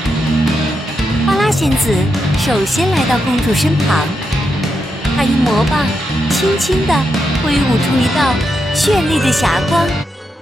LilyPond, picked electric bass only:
\new Staff \with { instrumentName = "Picked electric bass" } { \clef bass \time 4/4 \key g \minor \tempo 4 = 144 ees,16 ees,16 ees,8 ees,8 r8. a,16 ees,16 ees,16 r4 | g,,16 g,,16 g,,8 r16 g,,16 bes,,16 c,16 r8 g,,8 bes,,8 r8 | g,,16 g,,16 g,,8 g,,8 r8. cis,16 g,,16 g,,16 r4 | ees,16 ees,16 ees,8 r16 ees,16 f,16 g,16 r8 ees,8 f,8 r8 |
ees,16 ees,16 ees,8 ees,8 f,8 c,8 f,8 ees,16 f,8 g,16 | g,,8. g,,16 g,,16 g,16 g,,16 g,,8 g,,16 f,16 g,,16 g,,16 g,,16 g,,8 | }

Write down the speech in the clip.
花拉仙子首先来到公主身旁，她用魔棒轻轻地挥舞出一道绚丽的霞光，